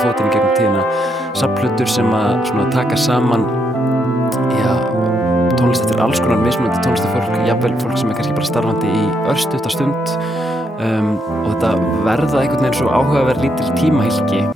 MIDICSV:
0, 0, Header, 1, 5, 480
1, 0, Start_track
1, 0, Tempo, 601805
1, 1074, Time_signature, 4, 2, 24, 8
1, 2031, Tempo, 590551
1, 5871, Tempo, 616650
1, 8751, Tempo, 591716
1, 11634, End_track
2, 0, Start_track
2, 0, Title_t, "Trumpet"
2, 0, Program_c, 0, 56
2, 0, Note_on_c, 0, 74, 82
2, 111, Note_off_c, 0, 74, 0
2, 116, Note_on_c, 0, 72, 80
2, 1058, Note_off_c, 0, 72, 0
2, 1078, Note_on_c, 0, 74, 66
2, 1301, Note_off_c, 0, 74, 0
2, 1312, Note_on_c, 0, 69, 66
2, 1421, Note_off_c, 0, 69, 0
2, 1552, Note_on_c, 0, 71, 71
2, 1788, Note_off_c, 0, 71, 0
2, 1794, Note_on_c, 0, 69, 67
2, 2025, Note_off_c, 0, 69, 0
2, 2030, Note_on_c, 0, 67, 67
2, 2139, Note_off_c, 0, 67, 0
2, 2272, Note_on_c, 0, 64, 62
2, 2504, Note_off_c, 0, 64, 0
2, 2508, Note_on_c, 0, 69, 67
2, 2751, Note_on_c, 0, 67, 64
2, 2763, Note_off_c, 0, 69, 0
2, 2994, Note_off_c, 0, 67, 0
2, 2999, Note_on_c, 0, 76, 62
2, 3468, Note_off_c, 0, 76, 0
2, 3471, Note_on_c, 0, 72, 70
2, 3945, Note_off_c, 0, 72, 0
2, 3959, Note_on_c, 0, 72, 75
2, 4891, Note_off_c, 0, 72, 0
2, 4905, Note_on_c, 0, 74, 75
2, 5378, Note_off_c, 0, 74, 0
2, 5389, Note_on_c, 0, 77, 78
2, 6109, Note_off_c, 0, 77, 0
2, 6347, Note_on_c, 0, 74, 69
2, 6796, Note_off_c, 0, 74, 0
2, 6822, Note_on_c, 0, 69, 70
2, 7767, Note_off_c, 0, 69, 0
2, 7784, Note_on_c, 0, 71, 69
2, 8495, Note_off_c, 0, 71, 0
2, 8752, Note_on_c, 0, 72, 62
2, 9692, Note_off_c, 0, 72, 0
2, 9718, Note_on_c, 0, 74, 67
2, 10191, Note_off_c, 0, 74, 0
2, 10201, Note_on_c, 0, 71, 67
2, 10673, Note_off_c, 0, 71, 0
2, 10684, Note_on_c, 0, 76, 62
2, 11151, Note_off_c, 0, 76, 0
2, 11161, Note_on_c, 0, 74, 72
2, 11623, Note_off_c, 0, 74, 0
2, 11634, End_track
3, 0, Start_track
3, 0, Title_t, "Flugelhorn"
3, 0, Program_c, 1, 56
3, 0, Note_on_c, 1, 67, 72
3, 104, Note_off_c, 1, 67, 0
3, 107, Note_on_c, 1, 64, 73
3, 343, Note_off_c, 1, 64, 0
3, 355, Note_on_c, 1, 65, 62
3, 461, Note_off_c, 1, 65, 0
3, 586, Note_on_c, 1, 67, 64
3, 821, Note_off_c, 1, 67, 0
3, 826, Note_on_c, 1, 72, 68
3, 1063, Note_off_c, 1, 72, 0
3, 1068, Note_on_c, 1, 67, 61
3, 1521, Note_off_c, 1, 67, 0
3, 1549, Note_on_c, 1, 67, 60
3, 2018, Note_off_c, 1, 67, 0
3, 2049, Note_on_c, 1, 64, 64
3, 2514, Note_off_c, 1, 64, 0
3, 2523, Note_on_c, 1, 64, 60
3, 2991, Note_off_c, 1, 64, 0
3, 3000, Note_on_c, 1, 64, 75
3, 3940, Note_off_c, 1, 64, 0
3, 3967, Note_on_c, 1, 65, 73
3, 4429, Note_off_c, 1, 65, 0
3, 4437, Note_on_c, 1, 67, 59
3, 4901, Note_off_c, 1, 67, 0
3, 4912, Note_on_c, 1, 69, 77
3, 6101, Note_off_c, 1, 69, 0
3, 6338, Note_on_c, 1, 65, 66
3, 6791, Note_off_c, 1, 65, 0
3, 6835, Note_on_c, 1, 64, 71
3, 7774, Note_off_c, 1, 64, 0
3, 7786, Note_on_c, 1, 64, 72
3, 8496, Note_off_c, 1, 64, 0
3, 8750, Note_on_c, 1, 64, 66
3, 9690, Note_off_c, 1, 64, 0
3, 9725, Note_on_c, 1, 62, 73
3, 10666, Note_off_c, 1, 62, 0
3, 10690, Note_on_c, 1, 59, 69
3, 11634, Note_off_c, 1, 59, 0
3, 11634, End_track
4, 0, Start_track
4, 0, Title_t, "Trombone"
4, 0, Program_c, 2, 57
4, 0, Note_on_c, 2, 59, 103
4, 99, Note_off_c, 2, 59, 0
4, 109, Note_on_c, 2, 60, 92
4, 579, Note_off_c, 2, 60, 0
4, 585, Note_on_c, 2, 52, 78
4, 1063, Note_off_c, 2, 52, 0
4, 1071, Note_on_c, 2, 59, 78
4, 2962, Note_off_c, 2, 59, 0
4, 3000, Note_on_c, 2, 57, 69
4, 3485, Note_on_c, 2, 55, 68
4, 3497, Note_off_c, 2, 57, 0
4, 3959, Note_off_c, 2, 55, 0
4, 3964, Note_on_c, 2, 53, 72
4, 4427, Note_off_c, 2, 53, 0
4, 4440, Note_on_c, 2, 52, 64
4, 4903, Note_off_c, 2, 52, 0
4, 4913, Note_on_c, 2, 53, 84
4, 5020, Note_off_c, 2, 53, 0
4, 5155, Note_on_c, 2, 55, 78
4, 5388, Note_off_c, 2, 55, 0
4, 5394, Note_on_c, 2, 57, 89
4, 5620, Note_off_c, 2, 57, 0
4, 5624, Note_on_c, 2, 55, 76
4, 5865, Note_off_c, 2, 55, 0
4, 5870, Note_on_c, 2, 53, 86
4, 6102, Note_off_c, 2, 53, 0
4, 6106, Note_on_c, 2, 50, 66
4, 6338, Note_off_c, 2, 50, 0
4, 6342, Note_on_c, 2, 55, 68
4, 6451, Note_off_c, 2, 55, 0
4, 6581, Note_on_c, 2, 53, 69
4, 6821, Note_on_c, 2, 57, 68
4, 6832, Note_off_c, 2, 53, 0
4, 7070, Note_on_c, 2, 59, 64
4, 7082, Note_off_c, 2, 57, 0
4, 7307, Note_off_c, 2, 59, 0
4, 7312, Note_on_c, 2, 57, 64
4, 7545, Note_off_c, 2, 57, 0
4, 7552, Note_on_c, 2, 55, 53
4, 7659, Note_off_c, 2, 55, 0
4, 7792, Note_on_c, 2, 56, 59
4, 7900, Note_off_c, 2, 56, 0
4, 8030, Note_on_c, 2, 57, 54
4, 8266, Note_off_c, 2, 57, 0
4, 8271, Note_on_c, 2, 59, 63
4, 8512, Note_on_c, 2, 56, 60
4, 8524, Note_off_c, 2, 59, 0
4, 8746, Note_off_c, 2, 56, 0
4, 8751, Note_on_c, 2, 57, 63
4, 8861, Note_off_c, 2, 57, 0
4, 8998, Note_on_c, 2, 55, 57
4, 9108, Note_off_c, 2, 55, 0
4, 9239, Note_on_c, 2, 57, 62
4, 9719, Note_on_c, 2, 59, 68
4, 9732, Note_off_c, 2, 57, 0
4, 10197, Note_off_c, 2, 59, 0
4, 10202, Note_on_c, 2, 57, 64
4, 10674, Note_off_c, 2, 57, 0
4, 10688, Note_on_c, 2, 56, 75
4, 11153, Note_off_c, 2, 56, 0
4, 11162, Note_on_c, 2, 53, 64
4, 11404, Note_on_c, 2, 52, 65
4, 11416, Note_off_c, 2, 53, 0
4, 11634, Note_off_c, 2, 52, 0
4, 11634, End_track
5, 0, Start_track
5, 0, Title_t, "Tuba"
5, 0, Program_c, 3, 58
5, 1074, Note_on_c, 3, 43, 55
5, 1319, Note_on_c, 3, 45, 57
5, 1331, Note_off_c, 3, 43, 0
5, 1555, Note_off_c, 3, 45, 0
5, 1560, Note_on_c, 3, 43, 58
5, 1666, Note_off_c, 3, 43, 0
5, 1800, Note_on_c, 3, 47, 63
5, 1905, Note_off_c, 3, 47, 0
5, 2040, Note_on_c, 3, 48, 63
5, 2281, Note_on_c, 3, 50, 64
5, 2293, Note_off_c, 3, 48, 0
5, 2518, Note_on_c, 3, 48, 58
5, 2530, Note_off_c, 3, 50, 0
5, 2755, Note_off_c, 3, 48, 0
5, 2760, Note_on_c, 3, 47, 58
5, 2993, Note_off_c, 3, 47, 0
5, 3003, Note_on_c, 3, 48, 68
5, 3235, Note_off_c, 3, 48, 0
5, 3241, Note_on_c, 3, 47, 62
5, 3474, Note_off_c, 3, 47, 0
5, 3480, Note_on_c, 3, 48, 63
5, 3714, Note_off_c, 3, 48, 0
5, 3721, Note_on_c, 3, 47, 70
5, 3828, Note_off_c, 3, 47, 0
5, 3962, Note_on_c, 3, 45, 70
5, 4194, Note_off_c, 3, 45, 0
5, 4198, Note_on_c, 3, 41, 78
5, 4430, Note_off_c, 3, 41, 0
5, 4434, Note_on_c, 3, 47, 72
5, 4666, Note_on_c, 3, 45, 72
5, 4678, Note_off_c, 3, 47, 0
5, 4901, Note_off_c, 3, 45, 0
5, 4906, Note_on_c, 3, 41, 67
5, 5140, Note_off_c, 3, 41, 0
5, 5145, Note_on_c, 3, 40, 62
5, 5254, Note_off_c, 3, 40, 0
5, 5381, Note_on_c, 3, 41, 61
5, 5620, Note_off_c, 3, 41, 0
5, 5626, Note_on_c, 3, 43, 64
5, 5860, Note_off_c, 3, 43, 0
5, 5865, Note_on_c, 3, 45, 67
5, 6102, Note_on_c, 3, 47, 68
5, 6114, Note_off_c, 3, 45, 0
5, 6340, Note_off_c, 3, 47, 0
5, 6345, Note_on_c, 3, 48, 60
5, 6452, Note_off_c, 3, 48, 0
5, 6580, Note_on_c, 3, 50, 62
5, 6815, Note_off_c, 3, 50, 0
5, 6820, Note_on_c, 3, 52, 66
5, 7547, Note_off_c, 3, 52, 0
5, 7784, Note_on_c, 3, 52, 67
5, 8479, Note_off_c, 3, 52, 0
5, 8998, Note_on_c, 3, 40, 67
5, 9224, Note_off_c, 3, 40, 0
5, 9237, Note_on_c, 3, 41, 65
5, 9476, Note_off_c, 3, 41, 0
5, 9480, Note_on_c, 3, 40, 69
5, 9589, Note_off_c, 3, 40, 0
5, 9722, Note_on_c, 3, 38, 67
5, 9958, Note_off_c, 3, 38, 0
5, 9963, Note_on_c, 3, 35, 69
5, 10205, Note_on_c, 3, 40, 71
5, 10218, Note_off_c, 3, 35, 0
5, 10442, Note_on_c, 3, 38, 68
5, 10454, Note_off_c, 3, 40, 0
5, 10681, Note_off_c, 3, 38, 0
5, 10686, Note_on_c, 3, 40, 73
5, 10793, Note_off_c, 3, 40, 0
5, 10930, Note_on_c, 3, 41, 65
5, 11168, Note_on_c, 3, 44, 66
5, 11180, Note_off_c, 3, 41, 0
5, 11634, Note_off_c, 3, 44, 0
5, 11634, End_track
0, 0, End_of_file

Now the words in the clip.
fótinn í gegnum tíðina mm -hmm. saplutur sem að svona, taka saman já, tónlist eftir alls konar mismunandi tónlistafólk, jafnvel fólk sem er kannski bara starfandi í örstutastund um, og þetta verða einhvern veginn svo áhugaverð lítil tímahylki